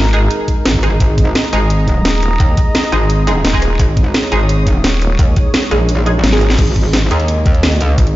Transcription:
0.00 0.29 G#1 loud
0.00 6.55 G#3 medium
0.00 6.55 D#4 medium
0.00 6.59 D#4 medium
0.00 6.59 G#4 medium
0.00 0.99 A#4 medium
0.04 cross-stick soft
0.13 0.18 G#3 medium
0.13 0.18 D#4 medium
0.13 0.18 G#4 loud
0.13 closed hi-hat medium
0.31 closed hi-hat medium
0.48 kick medium
0.48 closed hi-hat medium
0.66 0.99 G#1 loud
0.66 snare loud
0.66 closed hi-hat medium
0.74 kick medium
0.79 0.88 G#3 medium
0.79 0.88 D#4 medium
0.79 0.88 G#4 medium
0.79 3.60 A#5 medium
0.79 cross-stick medium
0.79 closed hi-hat medium
1.00 1.34 G#1 loud
1.00 3.78 D#5 medium
1.00 kick loud
1.00 closed hi-hat medium
1.18 kick loud
1.18 closed hi-hat medium
1.35 snare loud
1.35 closed hi-hat medium
1.44 cross-stick soft
1.53 2.04 G#1 loud
1.53 1.60 G#3 medium
1.53 1.60 D#4 medium
1.53 1.60 G#4 medium
1.53 closed hi-hat medium
1.70 closed hi-hat medium
1.88 kick medium
1.88 closed hi-hat medium
2.05 2.39 D#1 loud
2.05 snare loud
2.05 closed hi-hat medium
2.22 closed hi-hat medium
2.40 2.56 D#2 loud
2.40 kick loud
2.40 closed hi-hat medium
2.57 kick loud
2.57 closed hi-hat medium
2.75 snare loud
2.75 closed hi-hat medium
2.84 cross-stick soft
2.92 3.43 G#1 loud
2.92 2.97 G#3 medium
2.92 2.97 D#4 medium
2.92 2.97 G#4 loud
2.92 closed hi-hat medium
3.10 closed hi-hat medium
3.27 3.32 G#3 loud
3.27 3.32 D#4 medium
3.27 3.32 G#4 loud
3.27 closed hi-hat medium
3.45 3.78 D#1 loud
3.45 snare loud
3.45 closed hi-hat medium
3.53 4.30 G#3 loud
3.53 4.30 D#4 medium
3.53 4.30 G#4 loud
3.53 kick medium
3.58 6.39 D#6 medium
3.58 cross-stick medium
3.58 closed hi-hat medium
3.79 4.13 G#1 medium
3.79 6.57 C#5 medium
3.79 kick loud
3.79 closed hi-hat medium
3.97 kick loud
3.97 closed hi-hat medium
4.14 snare loud
4.14 closed hi-hat loud
4.23 cross-stick soft
4.32 4.83 G#1 loud
4.32 4.40 G#3 medium
4.32 4.39 D#4 medium
4.32 4.40 G#4 loud
4.32 closed hi-hat medium
4.49 closed hi-hat loud
4.67 kick medium
4.67 closed hi-hat medium
4.84 5.18 D#1 loud
4.84 snare loud
4.84 closed hi-hat loud
5.02 closed hi-hat medium
5.19 5.35 D#2 loud
5.19 kick loud
5.19 closed hi-hat loud
5.36 kick loud
5.36 closed hi-hat medium
5.54 snare loud
5.54 closed hi-hat loud
5.63 cross-stick soft
5.71 6.22 A#1 loud
5.71 5.76 G#3 medium
5.71 5.76 D#4 medium
5.71 5.76 G#4 loud
5.71 closed hi-hat medium
5.89 closed hi-hat loud
6.06 6.11 G#3 medium
6.06 6.11 D#4 medium
6.06 6.11 G#4 loud
6.06 closed hi-hat medium
6.24 6.57 G#1 loud
6.24 snare loud
6.24 closed hi-hat loud
6.24 high tom medium
6.32 6.57 G#3 loud
6.32 6.57 D#4 medium
6.32 6.57 G#4 loud
6.32 snare medium
6.41 cross-stick medium
6.41 closed hi-hat medium
6.50 snare medium
6.58 7.09 G#1 loud
6.58 8.15 G#3 medium
6.58 8.15 D#4 medium
6.58 8.15 D#5 medium
6.58 kick loud
6.58 closed hi-hat medium
6.58 crash loud
6.67 closed hi-hat soft
6.76 kick medium
6.76 closed hi-hat medium
6.93 snare loud
6.93 closed hi-hat loud
7.02 cross-stick soft
7.11 7.72 D#2 loud
7.11 7.19 G#3 medium
7.11 7.19 D#4 medium
7.11 7.19 G#4 medium
7.11 closed hi-hat medium
7.20 closed hi-hat soft
7.28 closed hi-hat loud
7.46 kick loud
7.46 closed hi-hat medium
7.54 closed hi-hat soft
7.63 snare loud
7.63 closed hi-hat loud
7.72 7.97 D2 loud
7.72 closed hi-hat soft
7.81 closed hi-hat medium
7.98 8.15 G#1 medium
7.98 kick loud
7.98 closed hi-hat medium
8.07 closed hi-hat soft

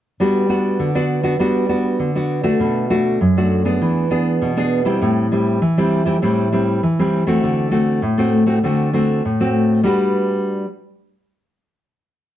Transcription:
0.20 0.77 G3 medium
0.20 0.45 B3 medium
0.20 0.45 D4 medium
0.20 0.46 F#4 medium
0.49 0.90 B3 medium
0.49 0.90 D4 medium
0.49 0.90 F#4 medium
0.79 1.37 D3 medium
0.95 1.20 B3 medium
0.95 1.20 D4 medium
0.95 1.20 F#4 medium
1.23 1.34 B3 medium
1.23 1.34 D4 medium
1.23 1.35 F#4 medium
1.39 1.97 G3 medium
1.39 1.65 B3 medium
1.39 1.65 D4 medium
1.39 1.65 F#4 medium
1.69 2.10 B3 medium
1.69 2.10 D4 soft
1.69 2.10 F#4 medium
1.99 2.57 D3 medium
2.15 2.40 B3 medium
2.15 2.41 D4 medium
2.15 2.41 F#4 medium
2.43 2.84 A3 medium
2.43 2.85 D4 medium
2.43 2.85 F#4 medium
2.60 3.17 B2 medium
2.90 3.18 A3 medium
2.90 3.19 D4 medium
2.90 3.18 F#4 medium
3.21 3.78 F#2 medium
3.37 3.61 A3 medium
3.37 3.61 D4 medium
3.37 3.62 F#4 medium
3.65 4.05 B3 medium
3.65 4.06 D4 medium
3.65 4.06 G#4 medium
3.81 4.38 E3 medium
4.10 4.51 B3 medium
4.10 4.51 D4 medium
4.10 4.51 G#4 medium
4.42 4.98 B2 medium
4.57 4.81 B3 medium
4.57 4.82 D4 medium
4.57 4.82 G#4 medium
4.85 5.26 G3 medium
4.85 5.26 C4 medium
4.85 5.26 E4 medium
5.02 5.58 A2 medium
5.32 5.59 G3 soft
5.32 5.60 C4 soft
5.32 5.60 E4 medium
5.62 6.18 E3 medium
5.78 6.02 G3 medium
5.78 6.02 C4 medium
5.78 6.02 E4 medium
6.05 6.16 G3 medium
6.05 6.16 C4 medium
6.05 6.16 E4 medium
6.22 6.79 A2 medium
6.22 6.47 G3 medium
6.22 6.47 C4 medium
6.22 6.47 E4 medium
6.52 6.80 G3 soft
6.52 6.80 C4 soft
6.52 6.81 E4 medium
6.83 7.39 E3 medium
6.99 7.23 G3 medium
6.99 7.23 C4 medium
6.99 7.23 E4 medium
7.27 7.67 A3 medium
7.27 7.67 C4 medium
7.27 7.67 F#4 medium
7.43 8.00 D3 medium
7.71 8.00 A3 soft
7.71 8.00 C4 medium
7.71 8.00 F#4 medium
8.02 8.59 A2 medium
8.18 8.43 A3 medium
8.18 8.43 C4 medium
8.18 8.43 F#4 medium
8.46 8.57 A3 medium
8.46 8.57 C4 medium
8.46 8.57 F#4 medium
8.63 9.20 D3 medium
8.63 8.88 A3 medium
8.63 8.89 C4 medium
8.63 8.89 F#4 medium
8.93 9.21 A3 soft
8.93 9.21 C4 medium
8.93 9.22 F#4 medium
9.25 9.81 A2 medium
9.40 9.79 A3 medium
9.40 9.80 C4 medium
9.40 9.80 F#4 medium
9.83 10.65 G3 medium
9.83 10.65 D4 medium
9.83 10.65 F#4 medium
9.83 10.65 B4 medium

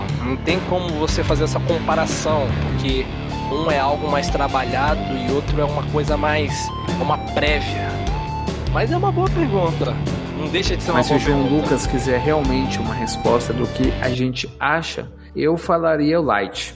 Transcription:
0.09 0.46 D1 medium
0.09 0.40 D2 medium
0.09 ride medium
0.48 0.67 F1 loud
0.48 0.68 F2 loud
0.48 snare loud
0.48 ride medium
0.68 1.06 D1 medium
0.68 1.01 D2 medium
0.88 ride medium
1.08 1.27 G1 loud
1.08 1.28 G2 loud
1.08 kick loud
1.29 1.66 C2 loud
1.29 1.68 C3 loud
1.29 kick loud
1.29 ride loud
1.69 1.87 A1 loud
1.69 1.88 A2 loud
1.69 ride medium
1.89 2.07 G#1 loud
1.89 2.08 G#2 loud
1.89 snare soft
2.09 2.28 D1 medium
2.09 2.28 D2 loud
2.09 snare medium
2.29 2.48 G#1 medium
2.29 2.48 G#2 loud
2.29 high tom medium
2.49 2.68 D1 loud
2.49 2.68 D2 loud
2.49 mid tom loud
2.69 2.88 C2 loud
2.69 2.88 C3 loud
2.69 floor tom medium
2.89 3.65 D1 medium
2.89 3.68 D2 loud
2.89 kick loud
2.89 closed hi-hat medium
3.29 3.50 A5 loud
3.29 closed hi-hat medium
3.52 3.70 C6 medium
3.68 4.24 F1 loud
3.68 4.27 F2 loud
3.68 snare loud
3.68 closed hi-hat loud
3.73 3.90 A5 medium
3.89 4.09 G5 medium
3.89 closed hi-hat soft
4.09 4.30 F5 medium
4.09 closed hi-hat medium
4.29 4.85 A1 loud
4.29 4.88 A2 loud
4.29 4.49 G5 medium
4.29 kick loud
4.29 closed hi-hat soft
4.49 4.88 F5 medium
4.49 closed hi-hat loud
4.68 snare soft
4.68 closed hi-hat soft
4.88 5.44 G1 loud
4.88 5.47 G2 loud
4.88 5.28 F5 loud
4.88 kick loud
4.88 closed hi-hat medium
5.28 snare loud
5.28 closed hi-hat loud
5.48 6.04 D1 medium
5.48 6.07 D2 loud
5.48 kick loud
5.48 closed hi-hat soft
5.68 closed hi-hat medium
5.88 closed hi-hat soft
6.08 6.45 G1 medium
6.08 6.47 G2 loud
6.08 kick loud
6.08 closed hi-hat medium
6.28 closed hi-hat soft
6.47 6.85 D1 medium
6.47 6.80 D2 medium
6.47 6.68 A5 loud
6.47 closed hi-hat medium
6.69 6.88 C6 medium
6.87 7.06 F1 loud
6.87 7.07 F2 loud
6.87 7.07 A5 medium
6.87 snare loud
6.87 closed hi-hat loud
7.07 7.44 D1 medium
7.07 7.40 D2 medium
7.07 7.27 G5 medium
7.27 7.48 F5 medium
7.27 closed hi-hat medium
7.47 8.03 G1 loud
7.47 8.06 G2 loud
7.47 7.67 G5 medium
7.47 kick loud
7.47 closed hi-hat soft
7.67 8.06 F5 medium
7.67 closed hi-hat loud
7.88 snare soft
8.07 8.26 D1 loud
8.07 8.26 D2 loud
8.07 8.46 A5 loud
8.07 kick loud
8.07 closed hi-hat medium
8.27 8.64 D1 medium
8.27 8.59 D2 medium
8.27 closed hi-hat soft
8.47 snare loud
8.47 closed hi-hat loud
8.67 9.23 C2 medium
8.67 9.26 C3 loud
8.67 kick loud
8.87 closed hi-hat medium
9.26 10.02 D1 loud
9.26 10.05 D2 loud
9.26 kick loud
9.26 closed hi-hat loud
9.66 closed hi-hat medium
10.06 10.62 F1 medium
10.06 10.65 F2 loud
10.06 snare loud
10.06 closed hi-hat loud
10.26 closed hi-hat soft
10.46 closed hi-hat medium
10.65 11.22 A1 loud
10.65 11.25 A2 loud
10.65 kick loud
10.65 closed hi-hat soft
10.86 11.05 A5 loud
10.86 closed hi-hat loud
11.06 11.25 G5 medium
11.06 snare soft
11.06 closed hi-hat soft
11.25 11.81 G1 loud
11.25 11.84 G2 loud
11.25 11.45 A5 medium
11.25 kick loud
11.25 closed hi-hat medium
11.45 11.64 G5 medium
11.64 11.84 A5 loud
11.64 snare loud
11.64 closed hi-hat loud
11.85 12.41 D1 medium
11.85 12.44 D2 loud
11.85 12.04 G5 medium
11.85 kick loud
11.85 closed hi-hat soft
12.05 12.24 A5 medium
12.05 closed hi-hat medium
12.25 12.44 G5 medium
12.25 closed hi-hat soft
12.45 12.82 G1 medium
12.45 12.84 G2 loud
12.45 12.64 A5 loud
12.45 kick loud
12.45 closed hi-hat medium
12.65 12.85 G5 medium
12.65 closed hi-hat soft
12.84 13.22 D1 medium
12.84 13.17 D2 medium
12.84 13.05 A5 medium
12.84 closed hi-hat medium
13.08 13.26 G5 medium
13.24 13.43 F1 medium
13.24 13.44 F2 loud
13.24 14.16 D5 loud
13.24 snare loud
13.24 closed hi-hat loud
13.45 13.82 D1 medium
13.45 13.77 D2 medium
13.64 closed hi-hat medium
13.84 14.16 G1 loud
13.84 14.16 G2 loud
13.84 kick loud
13.84 closed hi-hat soft
14.03 closed hi-hat loud

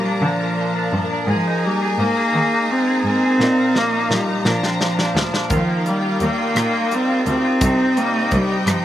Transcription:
0.00 0.21 A#2 medium
0.00 0.57 F3 soft
0.00 0.25 G3 medium
0.00 0.40 A#3 soft
0.00 1.25 D4 medium
0.00 3.35 A#4 soft
0.00 1.23 F5 soft
0.00 1.23 A#5 medium
0.06 0.22 D4 soft
0.21 1.35 A#2 medium
0.21 0.29 D3 medium
0.21 1.02 F3 medium
0.21 0.75 D4 medium
0.40 1.47 A#3 soft
0.58 0.93 F3 soft
0.76 1.09 D4 medium
0.92 1.00 G2 medium
0.92 1.36 F3 soft
1.11 1.28 D4 medium
1.27 1.35 G#2 medium
1.27 1.66 F3 medium
1.27 4.42 D#4 medium
1.27 1.81 G#4 medium
1.27 3.36 G#5 medium
1.27 3.37 A#5 medium
1.47 2.52 D#4 soft
1.65 1.99 G3 medium
1.65 1.99 A#3 soft
1.82 2.16 G#4 soft
1.98 2.06 G#2 medium
1.98 2.70 A#3 soft
1.98 2.73 A#3 medium
2.17 2.34 G#4 soft
2.33 2.41 D#3 medium
2.33 3.47 G#3 medium
2.33 2.86 G#4 soft
2.53 3.40 D#4 soft
2.70 3.06 A#3 soft
2.70 3.05 C4 medium
2.87 3.22 G#4 soft
3.04 3.12 G#2 medium
3.04 3.57 A#3 soft
3.04 3.79 C4 medium
3.23 3.40 G#4 soft
3.39 3.47 A#2 medium
3.39 4.44 A#2 medium
3.39 3.92 D#4 medium
3.39 4.44 A#4 soft
3.39 4.44 F5 medium
3.39 5.48 A#5 medium
3.39 snare soft
3.57 4.63 A#3 soft
3.75 4.11 F3 soft
3.75 4.13 A#3 medium
3.75 snare soft
3.93 4.27 D#4 soft
4.09 4.17 A#2 medium
4.09 4.81 F3 soft
4.09 4.49 G3 medium
4.09 snare medium
4.29 4.45 D#4 soft
4.45 4.53 A#2 medium
4.45 5.58 A#2 medium
4.45 5.25 F3 medium
4.45 5.50 D4 medium
4.45 4.96 D4 soft
4.45 5.50 C5 soft
4.45 7.59 F5 soft
4.45 snare medium
4.63 5.58 C4 soft
4.63 snare medium
4.81 5.15 F3 soft
4.81 snare medium
4.98 5.32 D4 soft
4.98 snare medium
5.15 5.23 D2 medium
5.15 5.86 F3 soft
5.15 snare medium
5.33 5.50 D4 soft
5.33 snare medium
5.50 5.58 D#2 medium
5.50 6.60 D#3 medium
5.50 5.89 F3 medium
5.50 8.84 D#4 medium
5.50 6.01 F4 medium
5.50 7.60 A#4 medium
5.50 7.59 G5 medium
5.50 kick medium
5.50 closed hi-hat medium
5.68 6.72 A#3 soft
5.86 6.21 G3 soft
5.86 6.25 G3 medium
5.86 closed hi-hat soft
6.02 6.37 F4 soft
6.20 6.29 D#2 medium
6.20 6.92 G3 soft
6.20 6.96 A#3 medium
6.20 closed hi-hat soft
6.38 6.56 F4 soft
6.55 6.63 A#2 medium
6.55 7.09 F4 soft
6.55 cross-stick medium
6.55 closed hi-hat medium
6.74 7.69 A#3 soft
6.91 7.27 G3 soft
6.91 7.27 C4 medium
6.91 closed hi-hat soft
7.10 7.44 F4 medium
7.26 7.34 D2 medium
7.26 7.97 G3 soft
7.26 7.99 C4 medium
7.26 closed hi-hat soft
7.45 7.62 F4 medium
7.60 7.70 C2 medium
7.60 8.65 C3 medium
7.60 8.14 D#4 medium
7.60 8.84 G4 soft
7.60 8.84 C5 medium
7.60 8.84 G5 medium
7.60 kick medium
7.60 closed hi-hat medium
7.80 8.84 C4 soft
7.97 8.30 G3 soft
7.97 8.36 A#3 medium
7.97 closed hi-hat soft
8.14 8.49 D#4 soft
8.31 8.40 C2 medium
8.31 8.84 G3 soft
8.31 8.70 G3 medium
8.31 kick medium
8.31 closed hi-hat soft
8.49 8.67 D#4 soft
8.66 8.74 G2 medium
8.66 8.84 C3 medium
8.66 8.84 F3 medium
8.66 8.84 D#4 medium
8.66 cross-stick medium
8.66 closed hi-hat medium

